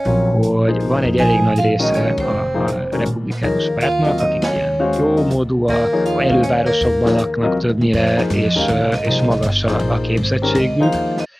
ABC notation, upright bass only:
X:1
M:3/4
L:1/8
Q:"Swing" 1/4=160
K:Ebdor
V:1 name="Upright bass" clef=bass
B,,,4- B,,, F,, | B,,,4- B,,, z | F,,,4 B,,2 | E,,6 |
E,,4 D,,2 | E,,6 | E,,6 | [K:Fm] F,,2 (3G,, F,, E,, (3E,, C,, A,,, |
C,,2 G,,,2 B,,,2 | A,,,2 D,, z E,,2 |]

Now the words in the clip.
hogy van egy elég nagy része a, a republikánus pártnak, akik ilyen jó módúak, elővárosokban laknak többnyire, és, és magas a, a képzettségük,